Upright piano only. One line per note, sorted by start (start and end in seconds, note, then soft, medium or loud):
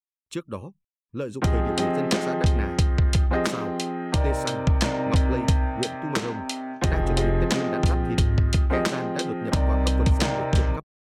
1.42 1.74 F3 medium
1.42 1.75 C4 medium
1.42 1.75 G4 medium
1.42 1.76 G#4 medium
1.42 1.76 D#5 loud
1.77 2.09 F3 medium
1.77 2.09 C4 medium
1.77 2.10 G4 medium
1.77 2.10 G#4 medium
1.77 2.10 D#5 loud
2.11 3.21 F3 medium
2.11 3.21 C4 medium
2.11 3.22 G4 medium
2.11 3.22 G#4 medium
2.11 3.22 D#5 medium
3.31 4.08 F3 medium
3.31 4.08 C4 medium
3.31 4.08 G4 medium
3.31 4.09 G#4 medium
3.31 4.09 D#5 loud
4.12 4.76 C3 medium
4.12 4.76 C4 medium
4.12 4.77 D#4 medium
4.12 4.77 A#4 medium
4.12 4.77 D5 loud
4.81 6.70 C3 medium
4.81 6.70 C4 medium
4.81 6.70 D#4 medium
4.81 6.71 A#4 medium
4.81 6.71 D5 medium
6.81 7.14 F3 loud
6.81 7.14 C4 medium
6.81 7.15 G4 medium
6.81 7.15 G#4 medium
6.81 7.15 D#5 loud
7.16 7.48 F3 medium
7.16 7.49 C4 medium
7.16 7.49 G4 medium
7.16 7.49 G#4 medium
7.16 7.50 D#5 loud
7.50 8.60 F3 medium
7.50 8.61 C4 medium
7.50 8.61 G4 medium
7.50 8.61 G#4 medium
7.50 8.62 D#5 loud
8.70 9.47 F3 medium
8.70 9.47 C4 medium
8.70 9.48 G4 medium
8.70 9.48 G#4 medium
8.70 9.48 D#5 loud
9.52 10.15 C3 medium
9.52 10.16 C4 medium
9.52 10.16 D#4 medium
9.52 10.16 A#4 medium
9.52 10.17 D5 loud
10.20 10.79 C3 loud
10.20 10.79 C4 medium
10.20 10.79 D#4 medium
10.20 10.79 A#4 medium
10.20 10.79 D5 medium